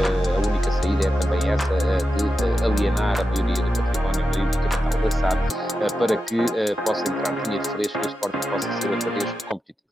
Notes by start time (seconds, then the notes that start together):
Already playing: F1 F4 C5 D#5 G5 G#5
0.05 clap, closed hi-hat
0.24 closed hi-hat
0.44 closed hi-hat
0.63 closed hi-hat
0.83 C#2 C#4 G#4 C5 D#5 F5, closed hi-hat
1.02 closed hi-hat
1.22 closed hi-hat
1.41 closed hi-hat
1.61 clap, closed hi-hat
1.80 closed hi-hat
2.00 closed hi-hat
2.19 closed hi-hat
2.38 A#1 A#3 F4 G#4 C5 D5 G5, closed hi-hat
2.58 closed hi-hat
2.77 closed hi-hat
2.97 closed hi-hat
3.17 clap, closed hi-hat
3.36 closed hi-hat
3.55 closed hi-hat
3.75 closed hi-hat
3.94 D#1 D#4 A#4 C#5 F5 G5, closed hi-hat
4.14 closed hi-hat
4.33 closed hi-hat
4.53 closed hi-hat
4.72 clap, closed hi-hat
4.92 closed hi-hat
5.11 closed hi-hat
5.31 closed hi-hat
5.50 F1 F4 C5 D#5 G5 G#5, closed hi-hat
5.70 closed hi-hat
5.80 F1 F4 C5 D#5 G5 G#5
5.89 closed hi-hat
6.08 F1 F4 C5 D#5 G5 G#5, closed hi-hat
6.28 closed hi-hat
6.39 F1 F4 C5 D#5 G5 G#5
6.48 closed hi-hat
6.67 closed hi-hat
6.78 F1 F4 C5 D#5 G5 G#5
6.86 closed hi-hat
7.06 C#2 C#4 G#4 C5 D#5 F5, closed hi-hat
7.25 closed hi-hat
7.36 C#2 C#4 G#4 C5 D#5 F5
7.45 closed hi-hat
7.64 C#2 C#4 G#4 C5 D#5 F5, closed hi-hat
7.84 closed hi-hat
7.94 C#2 C#4 G#4 C5 D#5 F5
8.03 closed hi-hat
8.23 closed hi-hat
8.33 C#2 C#4 G#4 C5 D#5 F5
8.42 closed hi-hat
8.62 A#1 A#3 F4 G#4 C5 D5 G5, closed hi-hat
8.81 closed hi-hat
8.92 A#1 A#3 F4 G#4 C5 D5 F5
9.01 closed hi-hat
9.20 A#1 A#3 F4 G#4 C5 D5 G5, closed hi-hat
9.40 closed hi-hat